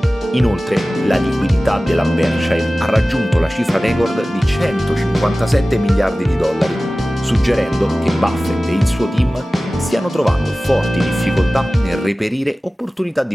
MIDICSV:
0, 0, Header, 1, 6, 480
1, 0, Start_track
1, 0, Tempo, 731707
1, 981, Time_signature, 4, 2, 24, 8
1, 7920, End_track
2, 0, Start_track
2, 0, Title_t, "String section"
2, 0, Program_c, 0, 48
2, 0, Note_on_c, 0, 58, 83
2, 0, Note_on_c, 0, 74, 79
2, 0, Note_on_c, 0, 79, 71
2, 0, Note_on_c, 0, 86, 95
2, 715, Note_off_c, 0, 58, 0
2, 715, Note_off_c, 0, 74, 0
2, 716, Note_off_c, 0, 86, 0
2, 739, Note_on_c, 0, 84, 97
2, 740, Note_on_c, 0, 76, 83
2, 742, Note_on_c, 0, 58, 85
2, 1915, Note_off_c, 0, 79, 0
2, 1928, Note_off_c, 0, 84, 0
2, 1929, Note_off_c, 0, 76, 0
2, 1930, Note_off_c, 0, 58, 0
2, 1939, Note_on_c, 0, 81, 79
2, 1940, Note_on_c, 0, 58, 91
2, 1940, Note_on_c, 0, 77, 81
2, 1940, Note_on_c, 0, 86, 95
2, 2891, Note_off_c, 0, 81, 0
2, 2901, Note_on_c, 0, 79, 72
2, 4554, Note_off_c, 0, 77, 0
2, 4554, Note_off_c, 0, 86, 0
2, 4582, Note_on_c, 0, 76, 76
2, 4582, Note_on_c, 0, 84, 98
2, 5755, Note_off_c, 0, 79, 0
2, 5770, Note_off_c, 0, 76, 0
2, 5770, Note_off_c, 0, 84, 0
2, 5783, Note_on_c, 0, 81, 81
2, 5783, Note_on_c, 0, 86, 95
2, 5784, Note_on_c, 0, 74, 81
2, 6733, Note_off_c, 0, 81, 0
2, 6742, Note_on_c, 0, 79, 77
2, 7920, Note_off_c, 0, 58, 0
2, 7920, Note_off_c, 0, 74, 0
2, 7920, Note_off_c, 0, 79, 0
2, 7920, Note_off_c, 0, 86, 0
2, 7920, End_track
3, 0, Start_track
3, 0, Title_t, "Alto saxophone"
3, 0, Program_c, 1, 65
3, 22, Note_on_c, 1, 70, 105
3, 262, Note_on_c, 1, 69, 112
3, 272, Note_off_c, 1, 70, 0
3, 742, Note_on_c, 1, 67, 102
3, 752, Note_off_c, 1, 69, 0
3, 935, Note_on_c, 1, 72, 82
3, 945, Note_off_c, 1, 67, 0
3, 981, Note_on_c, 1, 70, 108
3, 990, Note_off_c, 1, 72, 0
3, 1217, Note_off_c, 1, 70, 0
3, 1220, Note_on_c, 1, 72, 127
3, 2420, Note_on_c, 1, 65, 103
3, 2430, Note_off_c, 1, 72, 0
3, 2659, Note_off_c, 1, 65, 0
3, 2663, Note_on_c, 1, 65, 98
3, 2900, Note_on_c, 1, 67, 110
3, 2910, Note_off_c, 1, 65, 0
3, 3684, Note_off_c, 1, 67, 0
3, 3862, Note_on_c, 1, 70, 99
3, 4101, Note_on_c, 1, 69, 95
3, 4111, Note_off_c, 1, 70, 0
3, 4342, Note_on_c, 1, 67, 107
3, 4352, Note_off_c, 1, 69, 0
3, 4818, Note_off_c, 1, 67, 0
3, 4822, Note_on_c, 1, 67, 102
3, 5304, Note_on_c, 1, 64, 89
3, 5313, Note_off_c, 1, 67, 0
3, 6503, Note_off_c, 1, 64, 0
3, 6741, Note_on_c, 1, 72, 124
3, 7703, Note_on_c, 1, 70, 112
3, 7713, Note_off_c, 1, 72, 0
3, 7920, Note_off_c, 1, 70, 0
3, 7920, End_track
4, 0, Start_track
4, 0, Title_t, "FM electric piano"
4, 0, Program_c, 2, 5
4, 0, Note_on_c, 2, 55, 105
4, 0, Note_on_c, 2, 58, 91
4, 0, Note_on_c, 2, 62, 91
4, 0, Note_on_c, 2, 65, 91
4, 0, Note_on_c, 2, 69, 107
4, 111, Note_off_c, 2, 55, 0
4, 112, Note_off_c, 2, 58, 0
4, 113, Note_off_c, 2, 62, 0
4, 114, Note_off_c, 2, 65, 0
4, 115, Note_off_c, 2, 69, 0
4, 138, Note_on_c, 2, 55, 107
4, 141, Note_on_c, 2, 58, 97
4, 143, Note_on_c, 2, 62, 97
4, 146, Note_on_c, 2, 65, 99
4, 148, Note_on_c, 2, 69, 117
4, 591, Note_off_c, 2, 55, 0
4, 592, Note_off_c, 2, 58, 0
4, 594, Note_off_c, 2, 62, 0
4, 595, Note_off_c, 2, 65, 0
4, 596, Note_off_c, 2, 69, 0
4, 619, Note_on_c, 2, 52, 108
4, 620, Note_on_c, 2, 58, 91
4, 623, Note_on_c, 2, 60, 98
4, 626, Note_on_c, 2, 62, 94
4, 627, Note_on_c, 2, 67, 111
4, 951, Note_off_c, 2, 52, 0
4, 952, Note_off_c, 2, 58, 0
4, 953, Note_off_c, 2, 60, 0
4, 955, Note_off_c, 2, 62, 0
4, 956, Note_off_c, 2, 67, 0
4, 978, Note_on_c, 2, 52, 86
4, 980, Note_on_c, 2, 58, 83
4, 983, Note_on_c, 2, 60, 78
4, 985, Note_on_c, 2, 62, 83
4, 988, Note_on_c, 2, 67, 101
4, 1311, Note_off_c, 2, 52, 0
4, 1312, Note_off_c, 2, 58, 0
4, 1313, Note_off_c, 2, 60, 0
4, 1314, Note_off_c, 2, 62, 0
4, 1316, Note_off_c, 2, 67, 0
4, 1338, Note_on_c, 2, 52, 99
4, 1340, Note_on_c, 2, 58, 85
4, 1343, Note_on_c, 2, 60, 87
4, 1345, Note_on_c, 2, 62, 87
4, 1348, Note_on_c, 2, 69, 100
4, 1671, Note_off_c, 2, 52, 0
4, 1672, Note_off_c, 2, 58, 0
4, 1673, Note_off_c, 2, 60, 0
4, 1674, Note_off_c, 2, 62, 0
4, 1676, Note_off_c, 2, 69, 0
4, 1698, Note_on_c, 2, 53, 100
4, 1700, Note_on_c, 2, 58, 94
4, 1702, Note_on_c, 2, 60, 96
4, 1704, Note_on_c, 2, 62, 93
4, 1706, Note_on_c, 2, 69, 109
4, 2031, Note_off_c, 2, 53, 0
4, 2032, Note_off_c, 2, 58, 0
4, 2033, Note_off_c, 2, 60, 0
4, 2034, Note_off_c, 2, 62, 0
4, 2035, Note_off_c, 2, 69, 0
4, 2057, Note_on_c, 2, 53, 101
4, 2058, Note_on_c, 2, 58, 100
4, 2061, Note_on_c, 2, 60, 96
4, 2063, Note_on_c, 2, 62, 94
4, 2066, Note_on_c, 2, 69, 120
4, 2510, Note_off_c, 2, 53, 0
4, 2511, Note_off_c, 2, 58, 0
4, 2512, Note_off_c, 2, 60, 0
4, 2514, Note_off_c, 2, 62, 0
4, 2515, Note_off_c, 2, 69, 0
4, 2536, Note_on_c, 2, 53, 106
4, 2537, Note_on_c, 2, 58, 91
4, 2540, Note_on_c, 2, 60, 93
4, 2543, Note_on_c, 2, 62, 93
4, 2545, Note_on_c, 2, 69, 108
4, 2870, Note_off_c, 2, 53, 0
4, 2871, Note_off_c, 2, 58, 0
4, 2872, Note_off_c, 2, 60, 0
4, 2874, Note_off_c, 2, 62, 0
4, 2875, Note_off_c, 2, 69, 0
4, 2897, Note_on_c, 2, 55, 83
4, 2899, Note_on_c, 2, 58, 79
4, 2901, Note_on_c, 2, 62, 79
4, 2904, Note_on_c, 2, 65, 78
4, 2906, Note_on_c, 2, 69, 100
4, 3230, Note_off_c, 2, 55, 0
4, 3231, Note_off_c, 2, 58, 0
4, 3233, Note_off_c, 2, 62, 0
4, 3234, Note_off_c, 2, 65, 0
4, 3235, Note_off_c, 2, 69, 0
4, 3255, Note_on_c, 2, 55, 96
4, 3258, Note_on_c, 2, 58, 87
4, 3260, Note_on_c, 2, 62, 88
4, 3262, Note_on_c, 2, 65, 83
4, 3264, Note_on_c, 2, 70, 102
4, 3590, Note_off_c, 2, 55, 0
4, 3591, Note_off_c, 2, 58, 0
4, 3592, Note_off_c, 2, 62, 0
4, 3593, Note_off_c, 2, 65, 0
4, 3594, Note_off_c, 2, 70, 0
4, 3616, Note_on_c, 2, 55, 96
4, 3618, Note_on_c, 2, 58, 91
4, 3620, Note_on_c, 2, 62, 90
4, 3624, Note_on_c, 2, 65, 88
4, 3626, Note_on_c, 2, 69, 115
4, 3950, Note_off_c, 2, 55, 0
4, 3951, Note_off_c, 2, 58, 0
4, 3952, Note_off_c, 2, 62, 0
4, 3954, Note_off_c, 2, 65, 0
4, 3955, Note_off_c, 2, 69, 0
4, 3976, Note_on_c, 2, 55, 107
4, 3979, Note_on_c, 2, 58, 94
4, 3981, Note_on_c, 2, 62, 95
4, 3983, Note_on_c, 2, 65, 101
4, 3986, Note_on_c, 2, 69, 117
4, 4430, Note_off_c, 2, 55, 0
4, 4431, Note_off_c, 2, 58, 0
4, 4433, Note_off_c, 2, 62, 0
4, 4434, Note_off_c, 2, 65, 0
4, 4435, Note_off_c, 2, 69, 0
4, 4457, Note_on_c, 2, 52, 103
4, 4459, Note_on_c, 2, 58, 97
4, 4462, Note_on_c, 2, 60, 95
4, 4464, Note_on_c, 2, 62, 91
4, 4466, Note_on_c, 2, 67, 116
4, 4790, Note_off_c, 2, 52, 0
4, 4791, Note_off_c, 2, 58, 0
4, 4793, Note_off_c, 2, 60, 0
4, 4794, Note_off_c, 2, 62, 0
4, 4795, Note_off_c, 2, 67, 0
4, 4815, Note_on_c, 2, 52, 90
4, 4818, Note_on_c, 2, 58, 83
4, 4821, Note_on_c, 2, 60, 78
4, 4823, Note_on_c, 2, 62, 79
4, 4826, Note_on_c, 2, 67, 97
4, 5149, Note_off_c, 2, 52, 0
4, 5151, Note_off_c, 2, 58, 0
4, 5153, Note_off_c, 2, 60, 0
4, 5154, Note_off_c, 2, 62, 0
4, 5155, Note_off_c, 2, 67, 0
4, 5177, Note_on_c, 2, 52, 95
4, 5179, Note_on_c, 2, 58, 86
4, 5181, Note_on_c, 2, 60, 82
4, 5184, Note_on_c, 2, 62, 85
4, 5186, Note_on_c, 2, 69, 104
4, 5510, Note_off_c, 2, 52, 0
4, 5511, Note_off_c, 2, 58, 0
4, 5512, Note_off_c, 2, 60, 0
4, 5514, Note_off_c, 2, 62, 0
4, 5515, Note_off_c, 2, 69, 0
4, 5537, Note_on_c, 2, 53, 102
4, 5539, Note_on_c, 2, 58, 92
4, 5542, Note_on_c, 2, 60, 94
4, 5545, Note_on_c, 2, 62, 90
4, 5547, Note_on_c, 2, 69, 107
4, 5870, Note_off_c, 2, 53, 0
4, 5872, Note_off_c, 2, 58, 0
4, 5873, Note_off_c, 2, 60, 0
4, 5874, Note_off_c, 2, 62, 0
4, 5875, Note_off_c, 2, 69, 0
4, 5896, Note_on_c, 2, 53, 107
4, 5899, Note_on_c, 2, 58, 96
4, 5900, Note_on_c, 2, 60, 95
4, 5903, Note_on_c, 2, 62, 95
4, 5906, Note_on_c, 2, 69, 115
4, 6350, Note_off_c, 2, 53, 0
4, 6351, Note_off_c, 2, 58, 0
4, 6352, Note_off_c, 2, 60, 0
4, 6353, Note_off_c, 2, 62, 0
4, 6355, Note_off_c, 2, 69, 0
4, 6376, Note_on_c, 2, 53, 104
4, 6380, Note_on_c, 2, 58, 96
4, 6382, Note_on_c, 2, 60, 97
4, 6384, Note_on_c, 2, 62, 98
4, 6387, Note_on_c, 2, 69, 118
4, 6710, Note_off_c, 2, 53, 0
4, 6712, Note_off_c, 2, 58, 0
4, 6713, Note_off_c, 2, 60, 0
4, 6714, Note_off_c, 2, 62, 0
4, 6715, Note_off_c, 2, 69, 0
4, 6737, Note_on_c, 2, 55, 86
4, 6738, Note_on_c, 2, 58, 85
4, 6741, Note_on_c, 2, 62, 81
4, 6743, Note_on_c, 2, 65, 79
4, 6746, Note_on_c, 2, 69, 93
4, 7070, Note_off_c, 2, 55, 0
4, 7071, Note_off_c, 2, 58, 0
4, 7073, Note_off_c, 2, 62, 0
4, 7073, Note_off_c, 2, 65, 0
4, 7075, Note_off_c, 2, 69, 0
4, 7097, Note_on_c, 2, 55, 96
4, 7100, Note_on_c, 2, 58, 88
4, 7101, Note_on_c, 2, 62, 85
4, 7105, Note_on_c, 2, 65, 85
4, 7107, Note_on_c, 2, 70, 106
4, 7430, Note_off_c, 2, 55, 0
4, 7432, Note_off_c, 2, 58, 0
4, 7433, Note_off_c, 2, 62, 0
4, 7434, Note_off_c, 2, 65, 0
4, 7436, Note_off_c, 2, 70, 0
4, 7456, Note_on_c, 2, 55, 98
4, 7459, Note_on_c, 2, 58, 96
4, 7461, Note_on_c, 2, 62, 88
4, 7464, Note_on_c, 2, 65, 87
4, 7466, Note_on_c, 2, 69, 105
4, 7790, Note_off_c, 2, 55, 0
4, 7792, Note_off_c, 2, 58, 0
4, 7792, Note_off_c, 2, 62, 0
4, 7794, Note_off_c, 2, 65, 0
4, 7795, Note_off_c, 2, 69, 0
4, 7815, Note_on_c, 2, 55, 107
4, 7817, Note_on_c, 2, 58, 97
4, 7820, Note_on_c, 2, 62, 95
4, 7822, Note_on_c, 2, 65, 101
4, 7825, Note_on_c, 2, 70, 120
4, 7920, Note_off_c, 2, 55, 0
4, 7920, Note_off_c, 2, 58, 0
4, 7920, Note_off_c, 2, 62, 0
4, 7920, Note_off_c, 2, 65, 0
4, 7920, Note_off_c, 2, 70, 0
4, 7920, End_track
5, 0, Start_track
5, 0, Title_t, "Fretless electric bass"
5, 0, Program_c, 3, 35
5, 262, Note_on_c, 3, 29, 83
5, 339, Note_off_c, 3, 29, 0
5, 741, Note_on_c, 3, 36, 94
5, 1152, Note_off_c, 3, 36, 0
5, 1221, Note_on_c, 3, 36, 97
5, 1341, Note_off_c, 3, 36, 0
5, 1341, Note_on_c, 3, 40, 99
5, 1872, Note_off_c, 3, 40, 0
5, 1942, Note_on_c, 3, 34, 93
5, 2019, Note_off_c, 3, 34, 0
5, 2181, Note_on_c, 3, 34, 97
5, 2258, Note_off_c, 3, 34, 0
5, 2541, Note_on_c, 3, 29, 80
5, 2618, Note_off_c, 3, 29, 0
5, 2902, Note_on_c, 3, 31, 101
5, 3056, Note_off_c, 3, 31, 0
5, 3142, Note_on_c, 3, 31, 92
5, 3261, Note_off_c, 3, 31, 0
5, 3261, Note_on_c, 3, 34, 110
5, 3793, Note_off_c, 3, 34, 0
5, 4102, Note_on_c, 3, 29, 80
5, 4179, Note_off_c, 3, 29, 0
5, 4582, Note_on_c, 3, 36, 93
5, 4993, Note_off_c, 3, 36, 0
5, 5062, Note_on_c, 3, 36, 93
5, 5183, Note_off_c, 3, 36, 0
5, 5183, Note_on_c, 3, 40, 107
5, 5713, Note_off_c, 3, 40, 0
5, 5781, Note_on_c, 3, 34, 96
5, 5858, Note_off_c, 3, 34, 0
5, 6022, Note_on_c, 3, 34, 91
5, 6099, Note_off_c, 3, 34, 0
5, 6382, Note_on_c, 3, 29, 83
5, 6459, Note_off_c, 3, 29, 0
5, 6742, Note_on_c, 3, 31, 106
5, 6896, Note_off_c, 3, 31, 0
5, 6981, Note_on_c, 3, 31, 96
5, 7101, Note_off_c, 3, 31, 0
5, 7101, Note_on_c, 3, 34, 102
5, 7633, Note_off_c, 3, 34, 0
5, 7920, End_track
6, 0, Start_track
6, 0, Title_t, "Drums"
6, 22, Note_on_c, 9, 36, 127
6, 24, Note_on_c, 9, 42, 93
6, 87, Note_off_c, 9, 36, 0
6, 90, Note_off_c, 9, 42, 0
6, 138, Note_on_c, 9, 42, 57
6, 203, Note_off_c, 9, 42, 0
6, 261, Note_on_c, 9, 36, 66
6, 327, Note_off_c, 9, 36, 0
6, 383, Note_on_c, 9, 42, 61
6, 449, Note_off_c, 9, 42, 0
6, 502, Note_on_c, 9, 38, 127
6, 502, Note_on_c, 9, 42, 103
6, 568, Note_off_c, 9, 38, 0
6, 568, Note_off_c, 9, 42, 0
6, 622, Note_on_c, 9, 42, 53
6, 687, Note_off_c, 9, 42, 0
6, 747, Note_on_c, 9, 42, 76
6, 813, Note_off_c, 9, 42, 0
6, 866, Note_on_c, 9, 42, 56
6, 932, Note_off_c, 9, 42, 0
6, 977, Note_on_c, 9, 42, 101
6, 981, Note_on_c, 9, 36, 124
6, 1043, Note_off_c, 9, 42, 0
6, 1046, Note_off_c, 9, 36, 0
6, 1099, Note_on_c, 9, 42, 62
6, 1165, Note_off_c, 9, 42, 0
6, 1226, Note_on_c, 9, 42, 78
6, 1291, Note_off_c, 9, 42, 0
6, 1343, Note_on_c, 9, 42, 53
6, 1409, Note_off_c, 9, 42, 0
6, 1462, Note_on_c, 9, 42, 99
6, 1464, Note_on_c, 9, 38, 116
6, 1528, Note_off_c, 9, 42, 0
6, 1530, Note_off_c, 9, 38, 0
6, 1582, Note_on_c, 9, 42, 54
6, 1647, Note_off_c, 9, 42, 0
6, 1700, Note_on_c, 9, 42, 82
6, 1766, Note_off_c, 9, 42, 0
6, 1821, Note_on_c, 9, 42, 51
6, 1887, Note_off_c, 9, 42, 0
6, 1940, Note_on_c, 9, 42, 89
6, 1941, Note_on_c, 9, 36, 123
6, 2005, Note_off_c, 9, 42, 0
6, 2007, Note_off_c, 9, 36, 0
6, 2060, Note_on_c, 9, 42, 55
6, 2126, Note_off_c, 9, 42, 0
6, 2181, Note_on_c, 9, 36, 116
6, 2247, Note_off_c, 9, 36, 0
6, 2300, Note_on_c, 9, 42, 55
6, 2365, Note_off_c, 9, 42, 0
6, 2419, Note_on_c, 9, 38, 127
6, 2421, Note_on_c, 9, 42, 101
6, 2485, Note_off_c, 9, 38, 0
6, 2486, Note_off_c, 9, 42, 0
6, 2544, Note_on_c, 9, 42, 54
6, 2610, Note_off_c, 9, 42, 0
6, 2663, Note_on_c, 9, 42, 77
6, 2729, Note_off_c, 9, 42, 0
6, 2782, Note_on_c, 9, 42, 52
6, 2848, Note_off_c, 9, 42, 0
6, 2897, Note_on_c, 9, 42, 105
6, 2902, Note_on_c, 9, 36, 120
6, 2963, Note_off_c, 9, 42, 0
6, 2967, Note_off_c, 9, 36, 0
6, 3022, Note_on_c, 9, 42, 54
6, 3088, Note_off_c, 9, 42, 0
6, 3142, Note_on_c, 9, 42, 73
6, 3207, Note_off_c, 9, 42, 0
6, 3261, Note_on_c, 9, 42, 57
6, 3327, Note_off_c, 9, 42, 0
6, 3378, Note_on_c, 9, 38, 115
6, 3381, Note_on_c, 9, 42, 101
6, 3443, Note_off_c, 9, 38, 0
6, 3447, Note_off_c, 9, 42, 0
6, 3504, Note_on_c, 9, 42, 55
6, 3570, Note_off_c, 9, 42, 0
6, 3622, Note_on_c, 9, 36, 107
6, 3624, Note_on_c, 9, 42, 78
6, 3687, Note_off_c, 9, 36, 0
6, 3689, Note_off_c, 9, 42, 0
6, 3741, Note_on_c, 9, 42, 51
6, 3807, Note_off_c, 9, 42, 0
6, 3861, Note_on_c, 9, 42, 96
6, 3862, Note_on_c, 9, 36, 123
6, 3927, Note_off_c, 9, 42, 0
6, 3928, Note_off_c, 9, 36, 0
6, 3982, Note_on_c, 9, 42, 49
6, 4048, Note_off_c, 9, 42, 0
6, 4102, Note_on_c, 9, 36, 65
6, 4167, Note_off_c, 9, 36, 0
6, 4222, Note_on_c, 9, 42, 57
6, 4288, Note_off_c, 9, 42, 0
6, 4339, Note_on_c, 9, 38, 127
6, 4343, Note_on_c, 9, 42, 105
6, 4405, Note_off_c, 9, 38, 0
6, 4408, Note_off_c, 9, 42, 0
6, 4458, Note_on_c, 9, 42, 55
6, 4523, Note_off_c, 9, 42, 0
6, 4582, Note_on_c, 9, 42, 78
6, 4647, Note_off_c, 9, 42, 0
6, 4700, Note_on_c, 9, 42, 58
6, 4766, Note_off_c, 9, 42, 0
6, 4822, Note_on_c, 9, 36, 110
6, 4827, Note_on_c, 9, 42, 103
6, 4887, Note_off_c, 9, 36, 0
6, 4893, Note_off_c, 9, 42, 0
6, 4947, Note_on_c, 9, 42, 58
6, 5012, Note_off_c, 9, 42, 0
6, 5070, Note_on_c, 9, 42, 80
6, 5136, Note_off_c, 9, 42, 0
6, 5179, Note_on_c, 9, 42, 55
6, 5245, Note_off_c, 9, 42, 0
6, 5301, Note_on_c, 9, 38, 126
6, 5303, Note_on_c, 9, 42, 94
6, 5367, Note_off_c, 9, 38, 0
6, 5368, Note_off_c, 9, 42, 0
6, 5426, Note_on_c, 9, 42, 57
6, 5491, Note_off_c, 9, 42, 0
6, 5540, Note_on_c, 9, 42, 80
6, 5606, Note_off_c, 9, 42, 0
6, 5661, Note_on_c, 9, 42, 53
6, 5727, Note_off_c, 9, 42, 0
6, 5781, Note_on_c, 9, 42, 99
6, 5782, Note_on_c, 9, 36, 125
6, 5847, Note_off_c, 9, 36, 0
6, 5847, Note_off_c, 9, 42, 0
6, 5901, Note_on_c, 9, 42, 48
6, 5967, Note_off_c, 9, 42, 0
6, 6021, Note_on_c, 9, 36, 108
6, 6087, Note_off_c, 9, 36, 0
6, 6139, Note_on_c, 9, 42, 52
6, 6204, Note_off_c, 9, 42, 0
6, 6255, Note_on_c, 9, 38, 127
6, 6263, Note_on_c, 9, 42, 105
6, 6321, Note_off_c, 9, 38, 0
6, 6328, Note_off_c, 9, 42, 0
6, 6383, Note_on_c, 9, 42, 52
6, 6449, Note_off_c, 9, 42, 0
6, 6502, Note_on_c, 9, 42, 74
6, 6567, Note_off_c, 9, 42, 0
6, 6623, Note_on_c, 9, 42, 52
6, 6689, Note_off_c, 9, 42, 0
6, 6736, Note_on_c, 9, 42, 99
6, 6742, Note_on_c, 9, 36, 113
6, 6802, Note_off_c, 9, 42, 0
6, 6807, Note_off_c, 9, 36, 0
6, 6857, Note_on_c, 9, 42, 65
6, 6923, Note_off_c, 9, 42, 0
6, 6982, Note_on_c, 9, 42, 73
6, 7047, Note_off_c, 9, 42, 0
6, 7105, Note_on_c, 9, 42, 52
6, 7170, Note_off_c, 9, 42, 0
6, 7218, Note_on_c, 9, 38, 100
6, 7218, Note_on_c, 9, 42, 102
6, 7283, Note_off_c, 9, 42, 0
6, 7284, Note_off_c, 9, 38, 0
6, 7340, Note_on_c, 9, 42, 47
6, 7405, Note_off_c, 9, 42, 0
6, 7457, Note_on_c, 9, 42, 82
6, 7462, Note_on_c, 9, 36, 99
6, 7523, Note_off_c, 9, 42, 0
6, 7527, Note_off_c, 9, 36, 0
6, 7580, Note_on_c, 9, 42, 50
6, 7646, Note_off_c, 9, 42, 0
6, 7701, Note_on_c, 9, 36, 116
6, 7705, Note_on_c, 9, 42, 90
6, 7767, Note_off_c, 9, 36, 0
6, 7770, Note_off_c, 9, 42, 0
6, 7817, Note_on_c, 9, 42, 52
6, 7883, Note_off_c, 9, 42, 0
6, 7920, End_track
0, 0, End_of_file